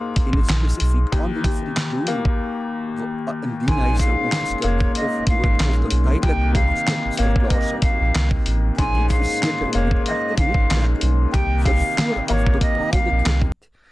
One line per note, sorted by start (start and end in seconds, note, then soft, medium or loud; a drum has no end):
0.00 1.14 G#2 medium
0.00 1.13 A#3 medium
0.16 kick loud
0.16 closed hi-hat medium
0.33 0.45 G#1 medium
0.33 kick medium
0.49 0.73 A#1 loud
0.49 snare loud
0.49 clap medium
0.49 closed hi-hat medium
0.80 1.05 B1 loud
0.80 closed hi-hat medium
1.12 1.43 D#2 medium
1.12 kick loud
1.12 closed hi-hat medium
1.44 3.68 D#2 medium
1.44 kick medium
1.44 closed hi-hat medium
1.77 snare loud
1.77 clap medium
1.77 closed hi-hat medium
2.07 3.68 A#3 medium
2.07 closed hi-hat medium
2.25 kick loud
3.67 4.16 A#1 loud
3.67 3.98 G#2 medium
3.67 6.20 G#3 medium
3.67 13.52 A#3 medium
3.67 6.20 C#4 medium
3.67 3.96 G#5 loud
3.67 kick loud
3.67 closed hi-hat loud
3.99 6.23 G#2 medium
3.99 4.59 F5 medium
3.99 kick medium
3.99 closed hi-hat medium
4.32 snare loud
4.32 clap medium
4.32 closed hi-hat medium
4.50 4.55 F1 medium
4.62 4.88 F1 medium
4.62 6.23 A#3 medium
4.62 4.92 C#5 medium
4.62 closed hi-hat medium
4.80 kick loud
4.95 5.24 D#5 medium
4.95 closed hi-hat medium
5.27 5.74 F5 medium
5.27 kick loud
5.27 closed hi-hat medium
5.44 5.55 G#1 medium
5.44 kick medium
5.60 5.84 A#1 loud
5.60 snare loud
5.60 clap medium
5.60 closed hi-hat medium
5.90 6.16 B1 loud
5.90 closed hi-hat medium
6.22 6.72 C2 loud
6.22 6.53 D#2 medium
6.22 8.75 C3 medium
6.22 8.76 D#4 medium
6.22 6.52 G5 loud
6.22 kick loud
6.22 closed hi-hat loud
6.55 8.78 D#2 medium
6.55 7.15 F5 medium
6.55 kick medium
6.55 closed hi-hat medium
6.88 snare loud
6.88 clap medium
6.88 closed hi-hat medium
7.05 7.11 G#1 medium
7.17 7.43 G#1 loud
7.17 8.78 A#3 medium
7.17 7.48 C#5 medium
7.17 closed hi-hat medium
7.36 kick loud
7.50 7.80 D#5 medium
7.50 kick loud
7.50 closed hi-hat medium
7.82 8.29 F5 medium
7.82 kick loud
7.82 closed hi-hat medium
8.01 8.11 A#1 loud
8.15 8.39 C2 loud
8.15 snare loud
8.15 clap medium
8.15 closed hi-hat medium
8.31 kick loud
8.46 8.71 A1 loud
8.46 closed hi-hat medium
8.77 9.27 A#1 loud
8.77 9.08 G#2 medium
8.77 11.32 G#3 medium
8.77 11.32 C#4 medium
8.77 9.07 G#5 loud
8.77 kick loud
8.77 closed hi-hat loud
9.10 11.34 G#2 medium
9.10 9.71 F5 medium
9.10 kick medium
9.10 closed hi-hat medium
9.43 snare loud
9.43 clap medium
9.43 closed hi-hat medium
9.61 9.66 F1 medium
9.73 9.99 F1 medium
9.73 11.34 A#3 medium
9.73 10.03 C#5 medium
9.73 closed hi-hat medium
9.91 kick loud
10.06 10.35 D#5 medium
10.06 closed hi-hat medium
10.38 10.84 F5 medium
10.38 kick loud
10.38 closed hi-hat medium
10.54 10.66 G#1 medium
10.54 kick loud
10.70 10.94 A#1 loud
10.70 snare loud
10.70 clap medium
10.70 closed hi-hat medium
11.01 11.26 B1 loud
11.01 closed hi-hat medium
11.33 11.82 C2 loud
11.33 11.64 D#2 medium
11.33 13.52 C3 medium
11.33 13.52 D#4 medium
11.33 11.62 G5 loud
11.33 kick loud
11.33 closed hi-hat loud
11.64 13.52 D#2 medium
11.64 12.25 F5 medium
11.64 kick medium
11.64 closed hi-hat medium
11.98 snare loud
11.98 clap medium
11.98 closed hi-hat medium
12.16 12.21 G#1 medium
12.28 12.54 G#1 loud
12.28 13.52 A#3 medium
12.28 12.59 C#5 loud
12.28 closed hi-hat medium
12.46 kick loud
12.61 12.90 D#5 medium
12.61 kick medium
12.61 closed hi-hat medium
12.93 13.40 F5 medium
12.93 kick loud
12.93 closed hi-hat medium
13.11 13.22 A#1 loud
13.26 13.50 C2 loud
13.26 snare loud
13.26 clap medium
13.26 closed hi-hat medium
13.42 kick loud